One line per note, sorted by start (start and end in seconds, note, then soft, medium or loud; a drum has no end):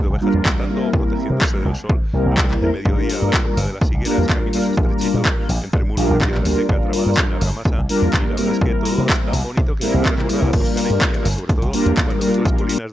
0.10 0.17 C2 medium
0.21 0.43 G3 medium
0.21 0.43 A#3 medium
0.21 0.43 D4 medium
0.21 0.43 F4 medium
0.21 0.43 A#4 loud
0.34 0.41 E2 medium
0.45 0.54 D2 loud
0.45 0.66 G3 medium
0.45 0.67 A#3 medium
0.45 0.67 D4 medium
0.45 0.67 F4 medium
0.45 0.67 A#4 medium
0.45 kick loud
0.45 clap loud
0.69 0.90 G3 medium
0.69 0.90 A#3 medium
0.69 0.91 C4 medium
0.69 0.91 E4 medium
0.69 0.91 A#4 medium
0.92 1.02 C2 medium
0.92 1.51 G3 medium
0.92 1.51 A#3 medium
0.92 1.51 C4 medium
0.92 1.51 E4 medium
0.92 1.51 A#4 medium
0.92 kick loud
1.30 1.37 C3 medium
1.41 kick loud
1.41 clap loud
1.54 1.66 G3 medium
1.54 1.66 A#3 medium
1.54 1.66 C4 medium
1.54 1.66 E4 medium
1.54 1.66 A#4 medium
1.65 1.74 C2 loud
1.89 1.98 C3 medium
1.89 kick loud
2.13 2.22 C2 medium
2.13 2.59 G3 medium
2.13 2.59 A#3 medium
2.13 2.59 C4 medium
2.13 2.59 E4 medium
2.13 2.59 A#4 medium
2.26 2.55 C2 medium
2.37 kick loud
2.37 clap loud
2.51 clap soft
2.61 2.70 E2 medium
2.61 2.69 G3 medium
2.61 2.70 A#3 medium
2.61 2.70 C4 medium
2.61 2.70 E4 medium
2.61 2.70 A#4 loud
2.85 2.94 G1 medium
2.85 3.43 G3 medium
2.85 3.43 A#3 medium
2.85 3.43 D4 medium
2.85 3.43 F4 medium
2.85 3.44 A#4 loud
2.85 kick loud
3.09 open hi-hat loud
3.22 3.29 G2 medium
3.33 kick loud
3.33 clap loud
3.46 3.58 G3 medium
3.46 3.58 A#3 medium
3.46 3.58 D4 medium
3.46 3.58 F4 medium
3.46 3.58 A#4 medium
3.57 3.66 G1 loud
3.57 open hi-hat loud
3.81 3.90 D2 medium
3.81 kick loud
3.94 4.01 C2 medium
4.05 4.26 G3 medium
4.05 4.26 A#3 medium
4.05 4.27 D4 medium
4.05 4.27 F4 medium
4.05 4.27 A#4 loud
4.05 open hi-hat loud
4.18 4.25 E2 medium
4.29 4.38 D2 loud
4.29 4.50 G3 medium
4.29 4.51 A#3 medium
4.29 4.51 D4 medium
4.29 4.51 F4 medium
4.29 4.51 A#4 medium
4.29 kick loud
4.29 clap loud
4.53 4.75 G3 medium
4.53 4.75 A#3 medium
4.53 4.75 D4 medium
4.53 4.75 F4 medium
4.53 4.75 A#4 medium
4.53 open hi-hat loud
4.77 4.86 A#1 medium
4.77 5.35 G3 medium
4.77 5.35 A#3 medium
4.77 5.35 D4 medium
4.77 5.35 F4 medium
4.77 5.36 A#4 medium
4.77 kick loud
5.01 open hi-hat loud
5.14 5.21 A#2 medium
5.25 kick loud
5.25 clap loud
5.38 5.49 G3 medium
5.38 5.50 A#3 medium
5.38 5.50 D4 medium
5.38 5.50 F4 medium
5.38 5.50 A#4 medium
5.49 5.57 A#1 loud
5.49 open hi-hat loud
5.73 5.82 A#2 medium
5.73 kick loud
5.97 6.05 A#1 medium
5.97 6.18 G3 medium
5.97 6.18 A#3 medium
5.97 6.19 D4 medium
5.97 6.19 F4 medium
5.97 6.19 A#4 loud
5.97 open hi-hat loud
6.10 6.39 A#1 medium
6.21 6.42 G3 medium
6.21 6.42 A#3 medium
6.21 6.43 D4 medium
6.21 6.43 F4 medium
6.21 6.43 A#4 medium
6.21 kick medium
6.21 clap loud
6.35 clap soft
6.45 6.54 D2 medium
6.45 6.66 G3 medium
6.45 6.67 A#3 medium
6.45 6.67 D4 medium
6.45 6.67 F4 medium
6.45 6.67 A#4 medium
6.45 open hi-hat loud
6.68 6.78 G1 medium
6.68 7.27 G3 medium
6.68 7.27 A#3 medium
6.68 7.27 D4 medium
6.68 7.27 F4 medium
6.68 7.28 A#4 medium
6.68 kick loud
6.93 open hi-hat medium
7.06 7.13 G2 medium
7.17 kick loud
7.17 clap loud
7.30 7.42 G3 medium
7.30 7.42 A#3 medium
7.30 7.42 D4 medium
7.30 7.42 F4 medium
7.30 7.42 A#4 medium
7.41 7.50 G1 loud
7.41 open hi-hat loud
7.65 7.74 D2 medium
7.65 kick loud
7.78 7.85 C2 medium
7.89 8.11 G3 medium
7.89 8.11 A#3 medium
7.89 8.11 D4 medium
7.89 8.11 F4 medium
7.89 8.11 A#4 loud
7.89 open hi-hat loud
8.02 8.09 E2 loud
8.13 8.22 D2 loud
8.13 8.35 G3 medium
8.13 8.35 A#3 medium
8.13 8.35 D4 medium
8.13 8.35 F4 medium
8.13 8.35 A#4 medium
8.13 kick medium
8.13 clap loud
8.37 8.59 G3 medium
8.37 8.59 A#3 medium
8.37 8.59 C4 medium
8.37 8.59 E4 medium
8.37 8.59 A#4 medium
8.37 open hi-hat loud
8.61 8.70 C2 loud
8.61 9.19 G3 medium
8.61 9.19 A#3 medium
8.61 9.19 C4 medium
8.61 9.19 E4 medium
8.61 9.20 A#4 loud
8.61 kick loud
8.85 open hi-hat loud
8.98 9.05 C3 medium
9.09 kick loud
9.09 clap loud
9.22 9.34 G3 medium
9.22 9.34 A#3 medium
9.22 9.34 C4 medium
9.22 9.34 E4 medium
9.22 9.34 A#4 medium
9.33 9.42 C2 loud
9.33 open hi-hat loud
9.57 9.66 C3 medium
9.57 kick loud
9.81 10.03 G3 medium
9.81 10.03 A#3 medium
9.81 10.03 C4 medium
9.81 10.03 E4 medium
9.81 10.03 A#4 loud
9.81 open hi-hat loud
9.94 10.01 C2 medium
10.05 10.26 G3 medium
10.05 10.27 A#3 medium
10.05 10.27 C4 medium
10.05 10.27 E4 medium
10.05 10.27 A#4 medium
10.05 kick loud
10.05 clap loud
10.18 10.25 C3 medium
10.18 clap soft
10.29 10.50 G3 medium
10.29 10.50 A#3 medium
10.29 10.51 C4 medium
10.29 10.51 E4 medium
10.29 10.51 A#4 medium
10.29 muted slap bass stroke soft
10.29 open hi-hat medium
10.42 10.49 C2 medium
10.52 10.62 G1 medium
10.52 11.11 G3 medium
10.52 11.11 A#3 medium
10.52 11.11 D4 medium
10.52 11.11 F4 medium
10.52 11.11 A#4 loud
10.52 kick loud
10.52 closed hi-hat medium
10.52 crash medium
10.66 closed hi-hat soft
10.77 open hi-hat loud
10.90 10.97 G2 medium
10.90 closed hi-hat soft
11.01 kick loud
11.01 clap loud
11.01 closed hi-hat medium
11.14 11.26 G3 medium
11.14 11.26 A#3 medium
11.14 11.26 D4 medium
11.14 11.26 F4 medium
11.14 11.26 A#4 medium
11.14 closed hi-hat soft
11.25 11.34 G1 medium
11.25 open hi-hat loud
11.38 closed hi-hat soft
11.49 11.58 D2 medium
11.49 kick loud
11.49 closed hi-hat medium
11.62 11.69 C2 medium
11.62 closed hi-hat soft
11.73 11.94 G3 medium
11.73 11.95 A#3 medium
11.73 11.95 D4 medium
11.73 11.95 F4 medium
11.73 11.95 A#4 loud
11.73 open hi-hat loud
11.86 11.93 E2 loud
11.86 closed hi-hat soft
11.97 12.06 D2 loud
11.97 12.18 G3 medium
11.97 12.19 A#3 medium
11.97 12.19 D4 medium
11.97 12.19 F4 medium
11.97 12.19 A#4 medium
11.97 kick loud
11.97 clap loud
11.97 closed hi-hat medium
12.10 closed hi-hat soft
12.21 12.43 G3 medium
12.21 12.43 A#3 medium
12.21 12.43 D4 medium
12.21 12.43 F4 medium
12.21 12.43 A#4 medium
12.21 open hi-hat loud
12.34 closed hi-hat soft
12.45 12.54 A#1 loud
12.45 12.78 G3 medium
12.45 12.78 A#3 medium
12.45 12.78 D4 medium
12.45 12.78 F4 medium
12.45 12.78 A#4 loud
12.45 kick loud
12.45 closed hi-hat medium
12.58 closed hi-hat soft
12.69 open hi-hat loud